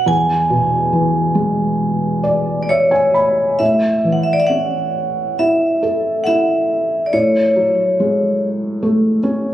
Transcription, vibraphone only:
0.08 G#5
2.63 D5
2.69 C#5
3.59 E5
4.12 F#5
4.23 E5
4.33 D5
4.40 E5
4.47 F#5
5.39 E5
6.24 E5 F#5
7.06 D5
7.13 C#5

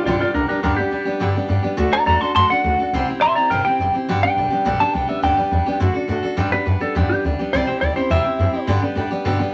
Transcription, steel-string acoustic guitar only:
0.06 G2 D3 G3 B3 D4 G4
0.20 G3 B3 D4 G4
0.34 G3 B3 D4 G4
0.49 G3 B3 D4 G4
0.63 G2 D3 G3 B3 D4 G4
0.78 G3 B3 D4 G4
0.91 G3 B3 D4 G4
1.05 G3 B3 D4 G4
1.20 G2 D3 G3 B3 D4 G4
1.35 G3 B3 D4 G4
1.48 G3 B3 D4 G4
1.62 G3 B3 D4 G4
1.77 D3 A3 D4 F#4 A4
1.92 D4 F#4 A4
2.05 A3 D4 F#4 A4
2.20 D4 F#4 A4
2.34 D3 A3 D4 F#4 A4
2.50 D4 F#4 A4
2.64 A3 D4 F#4 A4
2.79 D4 F#4 A4
2.94 C3 G3 C4 E4 G4
3.08 C4 E4 G4
3.21 G3 C4 E4 G4
3.36 C4 E4 G4
3.51 C3 G3 C4 E4 G4
3.65 C4 E4 G4
3.80 G3 C4 E4 G4
3.94 C4 E4 G4
4.09 G2 D3 G3 B3 D4 G4
4.22 G3 B3 D4 G4
4.37 G3 B3 D4 G4
4.50 G3 B3 D4 G4
4.65 G2 D3 G3 B3 D4 G4
4.79 G3 B3 D4 G4
4.94 G3 B3 D4 G4
5.08 G3 B3 D4 G4
5.23 G2 D3 G3 B3 D4 G4
5.37 G3 B3 D4 G4
5.51 G3 B3 D4 G4
5.66 G3 B3 D4 G4
5.80 D3 A3 D4 F#4 A4
5.94 D4 F#4 A4
6.08 A3 D4 F#4 A4
6.23 D4 F#4 A4
6.37 G2 D3 G3 B3 D4 G4
6.51 G3 B3 D4 G4
6.66 G3 B3 D4 G4
6.80 G3 B3 D4 G4
6.95 G2 D3 G3 B3 D4 G4
7.10 G3 B3 D4 G4
7.24 G3 B3 D4 G4
7.39 G3 B3 D4 G4
7.54 C3 G3 C4 E4 G4
7.67 C4 E4 G4
7.81 G3 C4 E4 G4
7.96 C4 E4 G4
8.10 C3 G3 C4 E4 G4
8.24 C4 E4 G4
8.39 G3 C4 E4 G4
8.53 C4 E4 G4
8.67 G2 D3 G3 B3 D4 G4
8.82 G3 B3 D4 G4
8.95 G3 B3 D4 G4
9.11 G3 B3 D4 G4
9.25 G2 D3 G3 B3 D4 G4
9.39 G3 B3 D4 G4

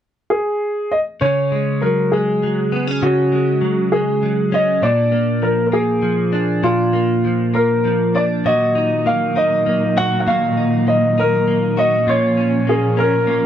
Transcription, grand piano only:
0.30 G#4
0.91 D#5
1.21 C#5
1.81 A#4
2.12 G#4
3.03 F#4
3.92 G#4
4.54 D#5
4.83 D5
5.43 A#4
5.67 A#4
5.73 G#4
6.64 F4
7.55 A#4
8.16 D5
8.46 D#5
9.07 F5
9.37 D#5
9.98 F#5
10.20 F#5
10.27 F5
10.88 D#5
11.19 A#4
11.79 D#5
12.09 C#5
12.69 G#4
12.99 A#4

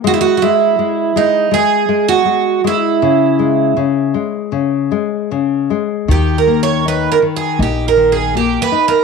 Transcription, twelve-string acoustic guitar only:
0.07 F#4
0.14 E4
0.21 F#4
0.37 F#4
0.42 E4
1.17 D#4
1.54 G#4
2.08 F#4
2.67 E4
6.11 G4
6.38 A#4
6.63 C#5
6.88 B4
7.12 A#4
7.36 G#4
7.62 G4
7.88 A#4
8.12 G#4
8.37 G4
8.62 B4
8.88 A#4

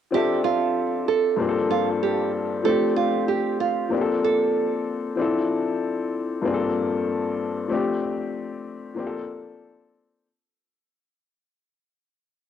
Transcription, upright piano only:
0.10 F3 C4 D4
0.15 A4 E5
1.37 G2 F3 A#3 C4
1.41 D4 G#4
1.49 A4
2.63 F3 A3 C4
2.67 D4 G4
3.89 F3 A#3 C4
3.93 D4 G4
4.01 A4
5.15 F3 C4 D4
5.20 E4 A4
6.42 G2 F3 A#3 C4
6.46 D4 G#4
6.54 A4
7.68 F3 A3 C4
7.72 D4 G4
8.94 F3 A#3 C4
8.99 D4 G4
9.07 A4

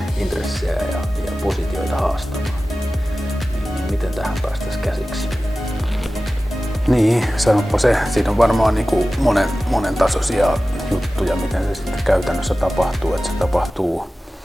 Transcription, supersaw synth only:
0.08 G#3 C#4 D#4 C#5 D#5
0.44 G#3 C#4 D#4 C#5 D#5
0.80 G#3 C#4 D#4 C#5 D#5
1.03 G#3 C#4 D#4 C#5 D#5
1.27 G#3 C#4 D#4 C#5 D#5
1.63 G#3 C#4 D#4 C#5 D#5
1.75 G#3 C#4 D#4 C#5 F#5
1.99 G#3 C#4 D#4 D#5
2.34 G#3 C#4 D#4 C#5 D#5
2.70 G#3 C#4 D#4 C#5 D#5
2.94 G#3 C#4 D#4 C#5 D#5
3.18 G#3 C#4 D#4 C#5 D#5
3.53 G#3 C#4 D#4 C#5 D#5
3.65 G#3 C#4 D#4 C#5 F#5
3.89 G#3 C4 D#4 D#5
4.25 G#3 C4 D#4 C5 D#5
4.61 G#3 C4 D#4 C5 D#5
4.84 D#4 D#5
5.08 G#3 C4 D#4 C5 D#5
5.44 G#3 C4 D#4 C5 D#5
5.56 G#3 C4 D#4 C5 F#5
5.80 G#3 C4 D#4 D#5
6.15 G#3 C4 D#4 C5 D#5
6.51 G#3 C4 D#4 C5 D#5
6.75 G#3 C4 D#4 D#5
7.22 G#3 C4 D#4 C5 F#5
7.58 G#3 C4 D#4 C5 F5
7.70 A#3 C#4 F#4 C#5 F#5
8.06 A#3 C#4 F#4 C#5 F#5
8.41 A#3 C#4 F#4 C#5 F#5
8.65 A#3 C#4 F#4 C#5 D#5
8.89 A#3 C#4 F#4 C#5 D#5
9.25 A#3 C#4 F#4 C#5 D#5
9.37 A#3 C#4 F#4 C#5 A#5
9.60 A#3 C#4 F#4 F#5
9.96 A#3 C#4 F#4 C#5 F#5
10.32 A#3 C#4 F#4 C#5 F#5
10.56 A#3 C#4 F#4 C#5 D#5
10.80 A#3 C#4 F#4 C#5 D#5
11.15 A#3 C#4 F#4 C#5 D#5
11.27 A#3 C#4 F#4 C#5 A#5
11.51 G#3 C4
11.87 G#3 C4 F4 C5 F5
12.22 G#3 C4 F4 C5 F5
12.46 G#3 C4 F4 D#5
12.70 G#3 C4 F4 C5 D#5
13.06 G#3 C4 F4 C5 D#5
13.18 G#3 C4 F4 C5 A#5
13.41 G#3 C4 F4 C5 F5

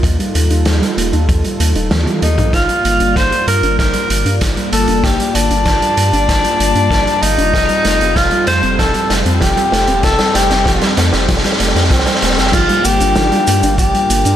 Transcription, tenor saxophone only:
2.23 D#4
2.54 F4
3.16 C5
3.48 A#4
3.79 A#4
4.73 A4
5.04 G4
5.35 D4
7.22 D#4
8.16 F4
8.47 C5
8.79 A4
9.41 G4
10.04 A4
10.35 G4
11.91 C4
12.54 F4
12.85 G4
13.79 G4

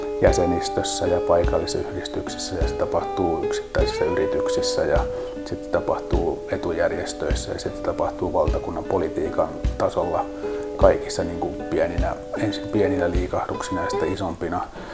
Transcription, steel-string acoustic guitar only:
Already playing: D4 G#4
0.27 E2 G4
0.67 D4
1.06 G#4
1.45 E2 D4
1.85 D4
2.27 B3
2.63 E2 G#4
3.01 G4
3.43 G#4
3.80 E2 A4
4.00 A#4
4.13 B4
4.19 D4
4.57 B3
4.95 E2
5.36 D4
5.75 G#4
6.13 E2 G#4
6.54 D4
6.93 B3
7.29 E2
7.68 D4
8.46 E2 G#4
8.85 D4
9.25 B3
9.63 E2
10.02 D4
10.43 G#4
10.79 E2 G#4
11.20 D4
11.59 B3
11.97 E2
12.37 D4
12.74 G#4
13.13 A2
13.54 B4
13.93 A4

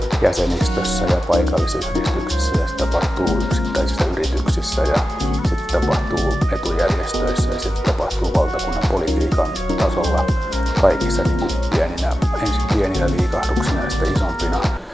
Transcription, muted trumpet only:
0.61 F#4
1.58 D#5
1.82 C#5
2.30 C5
2.79 A#4
4.48 G#4
5.38 B4
5.44 A4
5.93 D5
6.41 D#5
6.66 D#5
8.35 F#4
9.32 D#5
9.56 C#5
10.04 C5
10.53 A#4
12.22 G#4
13.19 A4
13.67 D5
14.16 A#4
14.58 B4
14.64 A#4

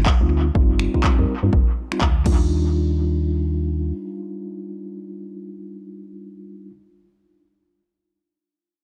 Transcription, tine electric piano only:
0.21 G3 C4 D#4 F4
0.55 G3 C4 D#4 F4
0.94 G3 C4 D#4 F4
1.18 G3 C4 D#4 A#4
1.43 G3 C4 D#4 F4
1.91 G3 C4 D#4 F4
2.25 G3 D4 D#4 F4

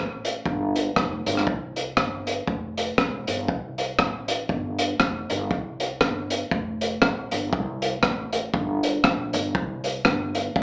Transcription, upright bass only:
Already playing: A1
0.46 G1
0.97 F1
1.26 G1
1.47 C2
1.98 G1
2.48 F1
2.98 E1
3.28 G1
3.49 C2
3.99 A1
4.49 G1
5.00 F1
5.30 G1
5.51 C2
6.01 G1
6.52 F1
7.03 A1
7.32 G1
7.53 C2
8.04 A1
8.54 G1
9.05 A#1
9.34 G1
9.55 C2
10.06 G1
10.56 F1

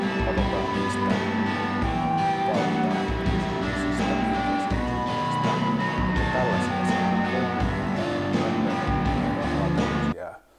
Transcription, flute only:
0.01 A5
0.39 B5
1.11 A5
1.82 G5
2.56 F#5
3.27 E5
3.98 G5
4.71 B5
6.16 A5
6.70 G5
7.24 F#5
7.62 E5
7.97 D5
8.33 G5

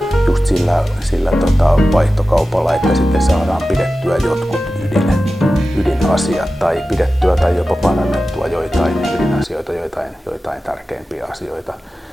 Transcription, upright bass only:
0.11 F#1
0.56 G#1
1.02 E1
1.47 F#1
1.92 G#1
2.37 A#1
2.82 C2
3.28 D#2
3.73 C3
4.19 A#2
4.64 G#2
5.09 G2
5.56 C2
6.01 D#2
6.46 D2
6.92 C2
7.37 D#2
7.82 A#1
8.27 G#1
8.73 D#2
9.19 C#2

